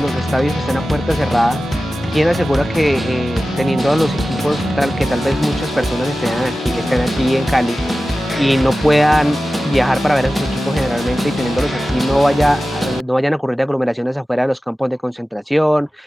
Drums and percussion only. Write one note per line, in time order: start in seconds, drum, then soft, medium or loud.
0.08 floor tom medium
0.08 shaker medium
0.18 floor tom medium
0.28 mid tom medium
0.28 shaker medium
0.39 floor tom medium
0.49 shaker medium
0.69 floor tom medium
0.69 shaker medium
0.80 floor tom medium
0.90 kick loud
0.90 floor tom medium
0.90 shaker medium
1.01 floor tom medium
1.10 kick medium
1.10 shaker loud
1.21 floor tom medium
1.21 shaker soft
1.31 snare medium
1.31 floor tom medium
1.31 mid tom medium
1.31 shaker medium
1.42 mid tom medium
1.51 shaker medium
1.62 shaker soft
1.72 kick loud
1.72 floor tom medium
1.72 shaker medium
1.92 shaker medium
2.04 floor tom medium
2.13 shaker medium
2.33 floor tom loud
2.33 shaker loud
2.44 shaker soft
2.54 kick loud
2.54 floor tom medium
2.54 shaker medium
2.65 floor tom medium
2.75 floor tom medium
2.75 shaker medium
2.86 floor tom medium
2.95 snare medium
2.95 floor tom medium
2.95 shaker medium
3.27 shaker soft
3.36 kick loud
3.36 high tom medium
3.36 shaker medium
3.47 high tom medium
3.57 high tom medium
3.57 shaker medium
3.67 high tom medium
3.67 shaker soft
3.78 snare medium
3.78 shaker medium
3.88 snare medium
3.98 snare medium
3.98 shaker medium
4.08 mid tom medium
4.08 shaker soft
4.18 kick loud
4.18 snare medium
4.18 shaker medium
4.30 snare medium
4.39 mid tom medium
4.39 shaker loud
4.50 snare medium
4.59 floor tom medium
4.59 shaker medium
4.70 floor tom medium
4.81 snare loud
4.81 shaker loud
4.90 floor tom medium
5.01 kick loud
5.01 open hi-hat medium
5.01 shaker medium
5.21 open hi-hat medium
5.21 shaker medium
5.32 kick medium
5.42 snare loud
5.42 open hi-hat medium
5.42 shaker loud
5.53 kick medium
5.63 open hi-hat medium
5.63 shaker medium
5.83 kick loud
5.83 open hi-hat medium
5.83 shaker loud
6.04 open hi-hat medium
6.04 shaker medium
6.16 snare soft
6.25 snare loud
6.25 open hi-hat medium
6.25 shaker medium
6.45 open hi-hat medium
6.45 shaker medium
6.66 kick loud
6.66 open hi-hat medium
6.66 shaker medium
6.86 open hi-hat medium
6.86 shaker medium
6.97 kick medium
7.06 snare loud
7.06 open hi-hat medium
7.06 shaker loud
7.17 kick medium
7.27 open hi-hat medium
7.27 shaker medium
7.47 kick loud
7.47 open hi-hat medium
7.47 shaker medium
7.68 open hi-hat medium
7.68 shaker medium
7.78 kick medium
7.78 snare soft
7.89 snare loud
7.89 open hi-hat medium
7.89 shaker medium
8.09 kick loud
8.09 open hi-hat medium
8.09 shaker medium
8.30 crash loud
8.30 shaker medium
8.50 open hi-hat medium
8.50 shaker medium
8.61 kick medium
8.71 snare loud
8.71 open hi-hat medium
8.71 shaker loud
8.81 kick medium
8.92 open hi-hat medium
8.92 shaker medium
9.12 kick loud
9.12 open hi-hat medium
9.12 shaker medium
9.33 open hi-hat medium
9.33 shaker medium
9.44 snare soft
9.53 snare loud
9.53 open hi-hat medium
9.53 shaker medium
9.74 kick loud
9.74 open hi-hat medium
9.74 shaker medium
9.95 open hi-hat medium
9.95 shaker medium
10.16 open hi-hat medium
10.16 shaker medium
10.25 kick medium
10.35 snare loud
10.35 open hi-hat medium
10.35 shaker medium
10.46 kick medium
10.57 open hi-hat medium
10.57 shaker medium
10.77 kick loud
10.77 open hi-hat medium
10.77 shaker medium
10.97 open hi-hat medium
10.97 shaker medium
11.07 kick medium
11.17 snare loud
11.17 open hi-hat medium
11.17 shaker loud
11.38 open hi-hat medium
11.38 shaker medium
11.59 kick loud
11.59 crash loud
11.59 shaker medium
11.79 open hi-hat medium
11.79 shaker medium
11.89 kick medium
11.99 snare loud
11.99 open hi-hat medium
11.99 shaker loud
12.10 kick medium
12.20 open hi-hat medium
12.20 shaker medium
12.40 kick loud
12.40 open hi-hat medium
12.40 shaker medium
12.61 open hi-hat medium
12.61 shaker medium
12.72 snare soft
12.81 snare loud
12.81 open hi-hat medium
12.81 shaker medium